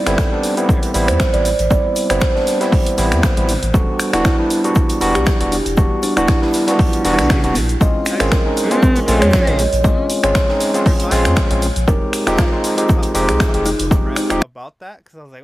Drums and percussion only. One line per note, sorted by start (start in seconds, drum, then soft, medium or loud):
0.07 finger snap medium
0.07 snare medium
0.07 closed hi-hat medium
0.07 shaker soft
0.18 finger snap loud
0.18 kick loud
0.18 snare loud
0.18 shaker medium
0.18 shaker soft
0.43 open hi-hat medium
0.43 shaker medium
0.57 closed hi-hat medium
0.57 shaker soft
0.69 kick loud
0.69 shaker medium
0.69 shaker soft
0.83 closed hi-hat soft
0.83 closed hi-hat medium
0.94 open hi-hat loud
0.94 shaker medium
1.08 finger snap medium
1.08 closed hi-hat medium
1.08 shaker soft
1.20 finger snap loud
1.20 kick loud
1.20 snare loud
1.20 shaker medium
1.20 shaker soft
1.34 closed hi-hat medium
1.45 open hi-hat medium
1.45 shaker medium
1.59 closed hi-hat medium
1.59 closed hi-hat soft
1.59 shaker soft
1.71 kick loud
1.71 shaker medium
1.71 shaker soft
1.96 open hi-hat loud
1.96 shaker medium
2.10 finger snap medium
2.10 closed hi-hat medium
2.10 shaker soft
2.21 finger snap loud
2.21 kick loud
2.21 snare loud
2.21 shaker medium
2.21 shaker soft
2.36 snare medium
2.47 snare soft
2.47 open hi-hat medium
2.47 shaker medium
2.61 snare soft
2.61 closed hi-hat medium
2.61 shaker soft
2.72 kick loud
2.72 open hi-hat medium
2.72 shaker soft
2.86 closed hi-hat medium
2.86 closed hi-hat soft
2.97 snare soft
2.97 open hi-hat loud
2.97 shaker medium
3.12 finger snap medium
3.12 snare soft
3.12 closed hi-hat medium
3.12 shaker soft
3.23 finger snap loud
3.23 kick loud
3.23 snare loud
3.23 shaker medium
3.23 shaker soft
3.37 closed hi-hat soft
3.49 open hi-hat loud
3.49 shaker medium
3.63 closed hi-hat medium
3.63 shaker soft
3.74 kick loud
3.74 shaker medium
3.74 shaker soft
3.99 finger snap medium
3.99 open hi-hat loud
3.99 shaker medium
4.13 finger snap medium
4.13 snare medium
4.13 closed hi-hat medium
4.13 shaker soft
4.25 finger snap loud
4.25 kick loud
4.25 snare loud
4.25 shaker medium
4.25 shaker soft
4.50 open hi-hat loud
4.50 shaker medium
4.64 closed hi-hat medium
4.64 shaker soft
4.75 kick loud
4.75 shaker medium
4.75 shaker soft
4.89 closed hi-hat soft
5.01 open hi-hat loud
5.01 shaker medium
5.15 finger snap medium
5.15 closed hi-hat medium
5.15 shaker soft
5.26 finger snap loud
5.26 kick loud
5.26 snare loud
5.26 shaker medium
5.26 shaker soft
5.41 closed hi-hat medium
5.52 open hi-hat loud
5.52 shaker medium
5.66 closed hi-hat soft
5.66 closed hi-hat medium
5.66 shaker soft
5.77 kick loud
5.77 shaker medium
5.77 shaker soft
6.03 open hi-hat loud
6.03 shaker medium
6.17 finger snap medium
6.17 closed hi-hat medium
6.17 shaker soft
6.28 finger snap loud
6.28 kick loud
6.28 snare loud
6.28 shaker medium
6.28 shaker soft
6.42 snare medium
6.53 snare soft
6.53 open hi-hat medium
6.53 shaker medium
6.55 shaker medium
6.67 snare soft
6.67 closed hi-hat medium
6.67 shaker soft
6.79 kick loud
6.79 open hi-hat medium
6.79 shaker soft
6.93 closed hi-hat soft
7.05 snare soft
7.05 open hi-hat loud
7.05 shaker medium
7.19 finger snap medium
7.19 snare soft
7.19 closed hi-hat medium
7.19 shaker soft
7.30 finger snap loud
7.30 kick loud
7.30 snare loud
7.30 shaker medium
7.30 shaker soft
7.44 closed hi-hat soft
7.55 open hi-hat medium
7.55 shaker medium
7.69 closed hi-hat medium
7.69 shaker soft
7.81 kick loud
7.81 shaker medium
7.81 shaker soft
8.06 finger snap medium
8.06 open hi-hat loud
8.06 shaker medium
8.20 finger snap medium
8.20 snare medium
8.20 closed hi-hat medium
8.20 shaker soft
8.32 finger snap loud
8.32 kick loud
8.32 snare loud
8.32 shaker medium
8.32 shaker soft
8.57 open hi-hat medium
8.57 shaker medium
8.71 closed hi-hat medium
8.71 shaker soft
8.83 kick loud
8.83 shaker medium
8.83 shaker soft
8.96 closed hi-hat soft
9.08 open hi-hat loud
9.08 shaker medium
9.22 finger snap medium
9.22 closed hi-hat medium
9.22 shaker soft
9.33 finger snap loud
9.33 kick loud
9.33 snare loud
9.33 shaker medium
9.33 shaker soft
9.47 closed hi-hat soft
9.59 open hi-hat medium
9.59 shaker medium
9.73 closed hi-hat medium
9.73 closed hi-hat soft
9.73 shaker soft
9.84 kick loud
9.84 shaker medium
9.84 shaker soft
10.10 open hi-hat loud
10.10 shaker medium
10.23 finger snap medium
10.23 closed hi-hat medium
10.23 shaker soft
10.35 finger snap loud
10.35 kick loud
10.35 snare loud
10.35 shaker medium
10.35 shaker soft
10.49 snare medium
10.60 snare soft
10.60 open hi-hat medium
10.60 shaker medium
10.74 snare soft
10.74 closed hi-hat medium
10.74 shaker soft
10.86 kick loud
10.86 open hi-hat medium
10.86 shaker soft
11.00 closed hi-hat soft
11.00 closed hi-hat medium
11.11 snare medium
11.11 open hi-hat loud
11.11 shaker medium
11.25 finger snap medium
11.25 snare soft
11.25 closed hi-hat medium
11.25 shaker soft
11.36 finger snap loud
11.36 kick loud
11.36 snare loud
11.36 shaker medium
11.36 shaker soft
11.51 closed hi-hat medium
11.62 open hi-hat medium
11.62 shaker medium
11.76 closed hi-hat medium
11.76 shaker soft
11.88 kick loud
11.88 shaker medium
11.88 shaker soft
12.13 finger snap medium
12.13 open hi-hat loud
12.13 shaker medium
12.27 finger snap medium
12.27 snare medium
12.27 closed hi-hat medium
12.27 shaker soft
12.38 finger snap loud
12.38 kick loud
12.38 snare loud
12.38 shaker medium
12.38 shaker soft
12.64 open hi-hat medium
12.64 shaker medium
12.78 closed hi-hat medium
12.78 shaker soft
12.89 kick loud
12.89 shaker medium
12.89 shaker soft
13.03 closed hi-hat soft
13.03 closed hi-hat medium
13.15 open hi-hat loud
13.15 shaker medium
13.29 finger snap medium
13.29 closed hi-hat medium
13.29 shaker soft
13.40 finger snap loud
13.40 kick loud
13.40 snare loud
13.40 shaker medium
13.40 shaker soft
13.54 closed hi-hat medium
13.65 open hi-hat medium
13.65 shaker medium
13.79 closed hi-hat medium
13.79 closed hi-hat soft
13.79 shaker soft
13.91 kick loud
13.91 shaker medium
13.91 shaker soft
14.16 finger snap medium
14.16 open hi-hat loud
14.16 shaker medium
14.30 finger snap medium
14.30 closed hi-hat medium
14.30 shaker soft